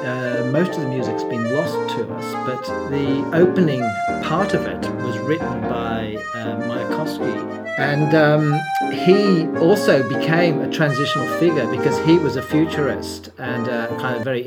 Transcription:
Already playing: upright piano F4 A4, accordion C5
0.24 accordion D5
0.32 upright piano C3 D4 D#4 A#4
0.53 upright piano C3 D4 D#4 A4, accordion D#5
0.67 upright piano F3 D#4 G4 A4, accordion D5
0.98 upright piano F3 D#4 G4 C5
1.05 upright piano F3 D#4 G4 A4
1.30 accordion D#5
1.44 accordion D5
1.64 upright piano A#2 C4 D4 A4
1.73 accordion A#4
2.08 upright piano A#2 C4 D4 A4
2.18 accordion A4
2.32 accordion G#4
2.61 accordion C5
2.67 upright piano F2 G#3 D#4 G4
2.90 upright piano F2 G#3 D#4 G4, accordion A#4
3.04 upright piano A#2 G#3 C#4 D4 F#4, accordion A#4
3.34 upright piano A#2 G#3 C#4 D4 F#4
3.41 upright piano A#2 G#3 C#4 D4 F#4
3.67 accordion D5
3.81 accordion F5
4.07 upright piano D#2 G3 A#3 D4 F4
4.25 accordion D#5
4.37 upright piano D#2 G3 A#3 D4 G4, accordion D5
4.51 upright piano D#2 G3 A#3 D4 F4
4.67 upright piano D#2 G3 A#3 D4 F4
4.81 upright piano A2 G3 C4 D#4, accordion C5
4.97 accordion C5
5.40 upright piano D2 F#3 A#3 C4 F4
5.62 upright piano D2 F#3 A#3 C4 F4
6.15 accordion D#5
6.44 upright piano G2 A#3 D4 F4
6.59 accordion D5
6.74 upright piano G2 A#3 D4 F4, accordion C5
6.88 upright piano G2 A#3 D4 F4, accordion A#4
7.04 upright piano G2 A#3 D4 F4, accordion D5
7.18 upright piano G#2 A3 C4 D#4 F#4, accordion C5
7.35 accordion D#5
7.49 accordion D#5
7.65 accordion E5
7.78 upright piano G#2 A3 C4 D#4 F#4, accordion F#5
7.92 accordion G#5
7.99 upright piano G#2 A3 C4 D#4 F#4
8.37 accordion D#5
8.52 accordion G5
8.81 upright piano C#3 G#3 C4 D#4 F4 G4
8.97 accordion F5
9.10 upright piano C#3 G#3 C4 D#4 F4 G4, accordion D#5
9.24 upright piano C#3 G#3 C4 D#4 F4 A#4
9.39 upright piano C#3 G#3 C4 D#4 F4 G4
9.54 upright piano A#2 C4 C#4 F4 G#4, accordion C#5
9.70 accordion C#5
10.12 upright piano D#3 A#3 C#4 E4 G4
10.35 upright piano D#3 A#3 C#4 E4 G4
10.88 accordion D#5
11.16 upright piano G#2 A#3 C4 G4
11.31 accordion D5
11.46 upright piano G#2 A#3 C4 G4, accordion C5
11.60 upright piano G#2 A#3 C4 G4
11.76 upright piano G#2 A#3 C4 G4, accordion A#4
11.91 upright piano F2 G#3 D#4 G4
12.36 accordion D#5
12.50 upright piano F2 A3 D#4 G4, accordion C5
12.66 accordion D#5
12.72 upright piano F2 A3 D#4 G4
13.45 upright piano A#2 C4 D4 A4
13.54 accordion D#5
13.69 accordion D5
13.89 upright piano A#2 C4 D4 A4
13.98 accordion C5
14.13 accordion D5

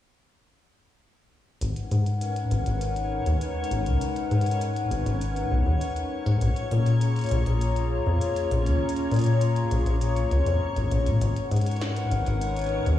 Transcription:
1.61 acid bass G#1, analog synth pad G#3 D#4 A#4 B4 F#5, synth texture C#4 C#5, closed hi-hat
1.76 closed hi-hat
1.91 acid bass G#2, closed hi-hat
2.06 closed hi-hat
2.21 closed hi-hat
2.36 closed hi-hat
2.51 acid bass G#1, closed hi-hat
2.66 acid bass G#1, closed hi-hat
2.81 closed hi-hat
2.96 closed hi-hat
3.26 acid bass D#2, closed hi-hat
3.41 closed hi-hat
3.64 closed hi-hat
3.71 acid bass G#1, closed hi-hat
3.86 acid bass C#2, closed hi-hat
4.01 closed hi-hat
4.16 closed hi-hat
4.31 acid bass G#2, closed hi-hat
4.41 closed hi-hat
4.46 closed hi-hat
4.51 closed hi-hat
4.61 closed hi-hat
4.76 closed hi-hat
4.91 acid bass G#1, closed hi-hat
5.06 acid bass G#1, closed hi-hat
5.21 closed hi-hat
5.36 closed hi-hat
5.51 acid bass B1
5.66 acid bass D#2
5.81 closed hi-hat
5.96 closed hi-hat
6.26 acid bass G#2, closed hi-hat
6.41 acid bass A#1, analog synth pad A#3 F4 G#4 C#5 A#5, closed hi-hat
6.56 closed hi-hat
6.71 acid bass A#2, closed hi-hat
6.86 closed hi-hat
7.01 closed hi-hat
7.16 closed hi-hat
7.19 closed hi-hat
7.21 closed hi-hat
7.24 closed hi-hat
7.26 closed hi-hat
7.29 acid bass A#1, closed hi-hat
7.31 closed hi-hat
7.46 acid bass A#1, closed hi-hat
7.61 closed hi-hat
7.76 closed hi-hat
8.06 acid bass F2
8.21 closed hi-hat
8.36 closed hi-hat
8.51 acid bass A#1, closed hi-hat
8.66 acid bass D#2, closed hi-hat
8.89 closed hi-hat
8.96 closed hi-hat
9.11 acid bass A#2, closed hi-hat
9.14 closed hi-hat
9.16 closed hi-hat
9.19 closed hi-hat
9.21 closed hi-hat
9.24 closed hi-hat
9.26 closed hi-hat
9.41 closed hi-hat
9.56 closed hi-hat
9.71 acid bass A#1, closed hi-hat
9.86 acid bass A#1, closed hi-hat
10.01 closed hi-hat
10.17 closed hi-hat
10.31 acid bass C#2, closed hi-hat
10.46 acid bass F2, closed hi-hat
10.76 acid bass G#1, closed hi-hat
10.91 acid bass A#1, closed hi-hat
11.06 acid bass A#2, closed hi-hat
11.21 acid bass G#1, analog synth pad G#3 D#4 A#4 B4 F#5, closed hi-hat
11.37 closed hi-hat
11.51 acid bass G#2, closed hi-hat
11.56 closed hi-hat
11.61 closed hi-hat
11.66 closed hi-hat
11.71 closed hi-hat
11.76 closed hi-hat
11.81 snare, closed hi-hat
11.96 closed hi-hat
12.11 acid bass G#1, closed hi-hat
12.26 acid bass G#1, closed hi-hat
12.41 closed hi-hat
12.56 closed hi-hat
12.59 closed hi-hat
12.61 closed hi-hat
12.64 closed hi-hat
12.66 closed hi-hat
12.69 closed hi-hat
12.86 acid bass D#2, closed hi-hat

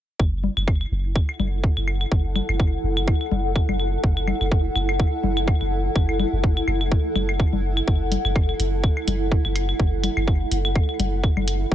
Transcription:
0.20 sub bass F#1, ambient pad E4, kick, claves
0.44 low conga
0.57 sub bass F#1, claves
0.68 kick, claves
0.81 ambient pad F#5, claves
0.92 sub bass F#1
1.03 ambient pad A4
1.16 kick, claves
1.29 claves
1.40 sub bass F#1, low conga, claves
1.64 kick
1.77 sub bass F#1, claves
1.88 claves
2.01 claves
2.12 sub bass F#1, kick
2.36 low conga, claves
2.49 sub bass F#1, claves
2.60 kick, claves
2.84 sub bass F#1
2.97 claves
3.08 kick, claves
3.21 claves
3.32 sub bass F#1, low conga
3.56 kick, claves
3.69 sub bass F#1, low conga, claves
3.80 claves
4.04 sub bass F#1, kick
4.17 claves
4.28 low conga, claves
4.41 sub bass F#1, claves
4.52 kick
4.76 sub bass F#1, claves
4.89 claves
5.00 kick, claves
5.24 sub bass F#1, low conga
5.37 claves
5.48 kick, claves
5.61 sub bass F#1, claves
5.96 sub bass F#1, kick, claves
6.09 claves
6.20 low conga, claves
6.33 sub bass F#1
6.44 kick
6.57 claves
6.68 sub bass F#1, claves
6.81 claves
6.92 kick
7.16 sub bass F#1, low conga, claves
7.29 claves
7.40 kick, claves
7.53 sub bass F#1, low conga
7.77 claves
7.88 sub bass F#1, kick, claves
8.12 closed hi-hat, low conga
8.25 sub bass F#1, claves
8.36 kick, claves
8.49 claves
8.60 sub bass F#1, closed hi-hat
8.84 kick, claves
8.97 claves
9.08 sub bass F#1, closed hi-hat, low conga, claves
9.32 kick
9.45 sub bass F#1, claves
9.56 closed hi-hat, claves
9.69 claves
9.80 sub bass F#1, kick
10.04 closed hi-hat, low conga, claves
10.17 sub bass F#1, claves
10.28 kick, claves
10.51 sub bass F#1, closed hi-hat
10.65 claves
10.76 kick, claves
10.89 claves
11.00 sub bass F#1, closed hi-hat, low conga
11.24 kick, claves
11.37 sub bass F#1, low conga, claves
11.48 closed hi-hat, claves
11.72 sub bass F#1, kick

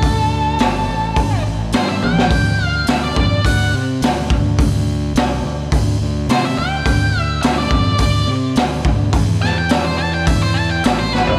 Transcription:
Already playing: fingered electric bass D2, lead electric guitar A4
0.03 kick, open hi-hat
0.59 fingered electric bass G1, snare, open hi-hat
0.89 fingered electric bass A1
1.16 fingered electric bass A1, kick, open hi-hat
1.46 fingered electric bass A1
1.72 fingered electric bass G2, lead electric guitar C5, snare, open hi-hat
1.88 lead electric guitar E5
2.02 fingered electric bass A1, lead electric guitar G5, high tom
2.18 snare
2.31 fingered electric bass D2, kick, open hi-hat
2.60 fingered electric bass D2
2.66 lead electric guitar F5
2.87 fingered electric bass D2, lead electric guitar E5, snare, open hi-hat
3.03 lead electric guitar D5
3.16 fingered electric bass F2, kick
3.45 fingered electric bass D2, lead electric guitar F#5, kick, open hi-hat
3.74 fingered electric bass C3
4.01 fingered electric bass D2, snare, open hi-hat
4.30 fingered electric bass D2, kick
4.59 kick, open hi-hat
5.15 fingered electric bass C2, snare, open hi-hat
5.43 fingered electric bass D2
5.72 fingered electric bass D2, kick, open hi-hat
6.00 fingered electric bass D2
6.28 fingered electric bass C3, lead electric guitar C5, snare, open hi-hat
6.45 lead electric guitar E5
6.58 fingered electric bass D2, lead electric guitar G5
6.86 fingered electric bass D2, kick, open hi-hat
7.16 fingered electric bass D2
7.23 lead electric guitar E5
7.42 fingered electric bass D2, lead electric guitar E5, snare, open hi-hat
7.58 lead electric guitar D5
7.71 fingered electric bass F2, kick
7.98 fingered electric bass D2, lead electric guitar D5, kick, open hi-hat
8.28 fingered electric bass C3
8.56 fingered electric bass D2, snare, open hi-hat
8.85 fingered electric bass D2, kick
9.13 fingered electric bass E2, kick, open hi-hat
9.42 lead electric guitar A5, snare
9.58 lead electric guitar G5
9.69 lead electric guitar E5, snare, open hi-hat
9.84 lead electric guitar C5
9.98 lead electric guitar A5
10.13 lead electric guitar G5
10.27 lead electric guitar E5, kick, open hi-hat
10.42 lead electric guitar C5
10.54 lead electric guitar A5
10.70 lead electric guitar G5
10.84 fingered electric bass A1, lead electric guitar E5, snare, open hi-hat
10.99 lead electric guitar C5
11.13 lead electric guitar B4, snare
11.27 floor tom

